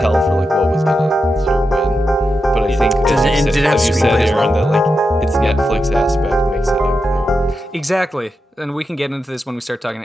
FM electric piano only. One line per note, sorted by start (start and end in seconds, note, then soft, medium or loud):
0.00 0.22 D#3 medium
0.00 0.13 G4 medium
0.00 0.14 A#4 medium
0.00 0.14 D#5 medium
0.00 0.14 F5 medium
0.00 0.15 G5 loud
0.13 0.37 G4 medium
0.13 0.37 A#4 medium
0.13 0.38 D#5 medium
0.13 0.38 F5 medium
0.13 0.38 G5 medium
0.50 0.74 G4 medium
0.50 0.74 A#4 medium
0.50 0.74 D#5 medium
0.50 0.74 F5 medium
0.50 0.74 G5 medium
0.86 1.02 G4 medium
0.86 1.02 A#4 medium
0.86 1.02 D#5 medium
0.86 1.02 F5 medium
0.86 1.03 G5 loud
1.10 1.34 G4 medium
1.10 1.34 A#4 medium
1.10 1.34 D#5 medium
1.10 1.35 F5 medium
1.10 1.35 G5 medium
1.47 1.63 G4 medium
1.47 1.63 G#4 medium
1.47 1.63 C5 medium
1.47 1.63 F5 medium
1.47 1.63 G5 medium
1.71 1.95 G4 medium
1.71 1.95 G#4 medium
1.71 1.95 C5 medium
1.71 1.95 F5 medium
1.71 1.95 G5 loud
2.07 2.31 G4 medium
2.07 2.31 G#4 medium
2.07 2.31 C5 medium
2.07 2.31 F5 medium
2.07 2.32 G5 medium
2.43 2.67 G4 medium
2.43 2.67 G#4 medium
2.43 2.67 C5 medium
2.43 2.68 F5 medium
2.43 2.68 G5 loud
2.80 2.96 G4 medium
2.80 2.96 G#4 medium
2.80 2.96 C5 medium
2.80 2.96 F5 medium
2.80 2.96 G5 loud
3.04 3.16 G4 medium
3.04 3.15 G#4 medium
3.04 3.15 C5 medium
3.04 3.17 F5 medium
3.04 3.17 A#5 medium
3.16 3.85 D#3 medium
3.16 3.55 G#4 medium
3.16 3.55 A#4 medium
3.16 3.55 C5 medium
3.16 3.55 D#5 medium
3.16 3.56 G#5 loud
3.64 3.88 G#4 medium
3.64 3.88 A#4 medium
3.64 3.88 C5 medium
3.64 3.89 D#5 medium
3.64 3.89 G#5 loud
4.00 4.24 G#4 medium
4.00 4.24 A#4 medium
4.00 4.25 C5 medium
4.00 4.25 D#5 medium
4.00 4.25 G5 medium
4.37 4.61 G#4 medium
4.37 4.61 A#4 medium
4.37 4.61 C5 medium
4.37 4.61 D#5 medium
4.37 4.61 F5 medium
4.73 4.89 G#4 medium
4.73 4.89 A#4 medium
4.73 4.89 C5 medium
4.73 4.89 D#5 medium
4.73 4.90 G#5 loud
4.97 5.21 G#4 medium
4.97 5.21 A#4 medium
4.97 5.21 C5 medium
4.97 5.22 D#5 medium
4.97 5.22 G#5 medium
5.34 6.03 C#3 medium
5.34 5.50 F4 medium
5.34 5.50 G#4 medium
5.34 5.50 C#5 medium
5.34 5.50 F5 medium
5.34 5.50 G#5 medium
5.58 5.82 F4 medium
5.58 5.82 G#4 medium
5.58 5.82 C#5 medium
5.58 5.82 F5 medium
5.58 5.82 G5 medium
5.94 6.18 F4 medium
5.94 6.18 G#4 medium
5.94 6.18 C#5 medium
5.94 6.18 F5 medium
5.94 6.19 G#5 medium
6.31 6.54 G4 medium
6.31 6.54 G#4 medium
6.31 6.55 C5 medium
6.31 6.55 F5 medium
6.31 6.55 G5 loud
6.67 6.83 G4 medium
6.67 6.83 G#4 medium
6.67 6.79 C5 medium
6.67 6.80 F5 medium
6.67 6.80 G5 medium
6.80 7.03 D#5 medium
6.80 7.02 C6 medium
7.04 7.27 C5 medium
7.04 7.50 G#5 medium
7.28 7.50 F2 medium
7.28 7.50 G4 medium
7.28 7.50 G#4 medium
7.28 7.50 C5 medium
7.28 7.50 F5 medium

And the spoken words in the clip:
tell for like what was gonna sort of win, but I think Does as you it- and said, did it have as you screenplay said, as well? Aaron, that like its Netflix aspect makes it unclear. Exactly. And we can get into this when we start talking.